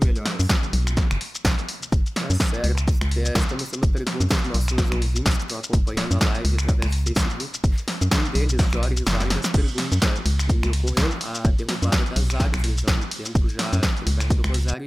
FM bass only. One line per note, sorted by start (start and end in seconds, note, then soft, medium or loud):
0.02 0.12 F#1 loud
0.39 0.47 F#2 loud
0.73 1.05 B1 loud
1.11 1.18 F#1 medium
1.45 1.55 B1 medium
1.92 2.02 F#1 loud
2.30 2.37 F#2 loud
2.64 2.95 C#2 loud
3.01 3.31 C#2 loud
3.35 3.45 C#2 medium
3.83 3.93 F#1 loud
4.20 4.28 F#2 loud
4.54 4.86 B1 loud
4.92 5.21 B1 loud
5.26 5.36 B1 medium
5.73 5.83 F#1 loud
6.11 6.18 F#2 loud
6.45 6.76 C#2 loud
6.82 7.12 C#2 loud
7.16 7.26 C#2 medium
7.64 7.74 F#1 loud
8.01 8.09 F#2 loud
8.35 8.67 B1 loud
8.73 9.02 B1 loud
9.07 9.38 F#1 loud
9.54 9.64 F#1 loud
9.92 9.99 F#2 loud
10.26 10.57 C#2 loud
10.63 10.93 C#2 loud
10.97 11.07 C#2 medium
11.45 11.55 F#1 loud
11.82 11.90 F#2 loud
12.16 12.48 B1 loud
12.54 12.83 B1 loud
12.88 12.98 B1 medium
13.35 13.45 F#1 loud
13.73 13.80 F#2 loud
14.07 14.38 C#2 loud
14.44 14.74 C#2 loud